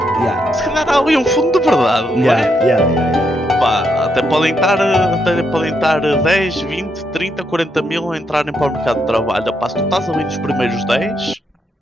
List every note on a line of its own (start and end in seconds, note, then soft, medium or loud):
0.00 2.82 F#1 medium
0.00 2.81 F#2 medium
0.00 0.82 B3 medium
0.00 0.82 F#4 medium
0.00 0.82 A4 medium
0.00 0.28 F#5 loud
0.00 0.21 G5 medium
0.00 0.14 A5 medium
0.00 0.08 B5 medium
0.00 2.81 C6 medium
0.08 0.14 B5 medium
0.14 0.21 A5 medium
0.21 0.29 G5 medium
0.28 0.37 F#5 medium
0.38 0.47 E5 medium
0.46 1.26 D#5 medium
0.86 2.04 B3 soft
0.86 2.04 F#4 medium
0.86 2.04 A4 medium
1.26 1.68 B4 loud
1.68 2.43 F#5 loud
2.09 2.76 B3 medium
2.09 2.76 F#4 medium
2.09 2.76 A4 medium
2.42 2.61 E5 loud
2.61 2.79 C5 loud
2.78 3.14 E1 medium
2.78 3.14 E2 medium
2.78 2.96 D5 loud
2.97 3.15 F#5 loud
3.14 4.18 B3 medium
3.14 4.18 D4 medium
3.14 4.18 G4 medium
3.14 3.50 G5 loud
3.50 3.85 F#5 loud
3.84 4.58 E5 loud
4.22 4.92 B3 medium
4.22 4.92 D4 medium
4.22 4.92 G4 medium
4.57 4.76 D5 loud
4.77 4.95 E5 loud
4.94 5.32 A1 medium
4.94 5.73 F#5 loud
5.34 6.10 A3 soft
5.34 6.10 C4 medium
5.34 6.11 G4 medium
5.72 6.13 E5 medium
6.12 6.53 D2 medium
6.12 8.54 D5 loud
6.55 7.71 A3 soft
6.55 7.72 D4 soft
6.55 7.72 G4 soft
7.76 8.52 A3 soft
7.76 8.52 D4 soft
7.76 8.52 G4 soft
8.54 8.95 D2 medium
8.54 8.75 F#5 medium
8.74 8.95 E5 medium
8.94 9.72 A3 soft
8.94 9.72 D4 soft
8.94 9.73 F#4 soft
8.94 9.15 C5 medium
9.16 9.36 D5 medium
9.35 9.75 E5 medium
9.75 10.13 G1 medium
9.75 10.14 G2 medium
9.75 9.95 D5 loud
9.95 10.14 F#5 medium
10.13 11.22 B3 soft
10.13 11.23 D4 soft
10.13 11.23 G4 medium
10.13 10.51 G5 medium
10.50 10.88 F#5 medium
10.89 11.33 E5 medium
11.27 11.33 B3 soft
11.27 11.33 D4 soft
11.27 11.33 G4 soft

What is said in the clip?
Yeah. Se calhar há ali um fundo de verdade, não Yeah, é? yeah, yeah, yeah, yeah. Pá, até podem estar, até podem estar eh, 10, 20, 30, 40 mil a entrarem para o mercado de trabalho. Pá, se tu estás ali nos primeiros 10,